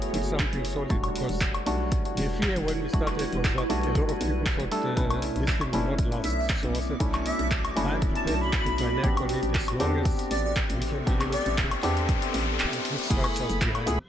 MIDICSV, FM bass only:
0, 0, Header, 1, 2, 480
1, 0, Start_track
1, 0, Tempo, 508475
1, 851, Time_signature, 4, 2, 24, 8
1, 13209, End_track
2, 0, Start_track
2, 0, Title_t, "FM bass"
2, 0, Program_c, 0, 39
2, 132, Note_on_c, 0, 30, 94
2, 437, Note_off_c, 0, 30, 0
2, 498, Note_on_c, 0, 30, 88
2, 796, Note_off_c, 0, 30, 0
2, 851, Note_on_c, 0, 28, 98
2, 1156, Note_off_c, 0, 28, 0
2, 1218, Note_on_c, 0, 28, 79
2, 1516, Note_off_c, 0, 28, 0
2, 1570, Note_on_c, 0, 35, 101
2, 1876, Note_off_c, 0, 35, 0
2, 2050, Note_on_c, 0, 28, 93
2, 2356, Note_off_c, 0, 28, 0
2, 2418, Note_on_c, 0, 28, 89
2, 2716, Note_off_c, 0, 28, 0
2, 2771, Note_on_c, 0, 28, 98
2, 3076, Note_off_c, 0, 28, 0
2, 3138, Note_on_c, 0, 28, 80
2, 3435, Note_off_c, 0, 28, 0
2, 3490, Note_on_c, 0, 35, 101
2, 3795, Note_off_c, 0, 35, 0
2, 3971, Note_on_c, 0, 35, 104
2, 4276, Note_off_c, 0, 35, 0
2, 4338, Note_on_c, 0, 28, 75
2, 4416, Note_off_c, 0, 28, 0
2, 4691, Note_on_c, 0, 35, 99
2, 4996, Note_off_c, 0, 35, 0
2, 5057, Note_on_c, 0, 35, 81
2, 5355, Note_off_c, 0, 35, 0
2, 5411, Note_on_c, 0, 30, 100
2, 5716, Note_off_c, 0, 30, 0
2, 5889, Note_on_c, 0, 35, 92
2, 6195, Note_off_c, 0, 35, 0
2, 6258, Note_on_c, 0, 35, 88
2, 6556, Note_off_c, 0, 35, 0
2, 6611, Note_on_c, 0, 35, 97
2, 6916, Note_off_c, 0, 35, 0
2, 6980, Note_on_c, 0, 35, 78
2, 7276, Note_off_c, 0, 35, 0
2, 7332, Note_on_c, 0, 30, 103
2, 7636, Note_off_c, 0, 30, 0
2, 7811, Note_on_c, 0, 35, 95
2, 8116, Note_off_c, 0, 35, 0
2, 8178, Note_on_c, 0, 35, 87
2, 8476, Note_off_c, 0, 35, 0
2, 8531, Note_on_c, 0, 33, 99
2, 8836, Note_off_c, 0, 33, 0
2, 8897, Note_on_c, 0, 33, 81
2, 9195, Note_off_c, 0, 33, 0
2, 9251, Note_on_c, 0, 40, 98
2, 9556, Note_off_c, 0, 40, 0
2, 9730, Note_on_c, 0, 33, 93
2, 10035, Note_off_c, 0, 33, 0
2, 10098, Note_on_c, 0, 33, 87
2, 10395, Note_off_c, 0, 33, 0
2, 10450, Note_on_c, 0, 33, 102
2, 10755, Note_off_c, 0, 33, 0
2, 10817, Note_on_c, 0, 33, 79
2, 11115, Note_off_c, 0, 33, 0
2, 11169, Note_on_c, 0, 40, 101
2, 11475, Note_off_c, 0, 40, 0
2, 11651, Note_on_c, 0, 33, 94
2, 11891, Note_off_c, 0, 33, 0
2, 12371, Note_on_c, 0, 30, 97
2, 12676, Note_off_c, 0, 30, 0
2, 12739, Note_on_c, 0, 30, 82
2, 13036, Note_off_c, 0, 30, 0
2, 13091, Note_on_c, 0, 37, 101
2, 13209, Note_off_c, 0, 37, 0
2, 13209, End_track
0, 0, End_of_file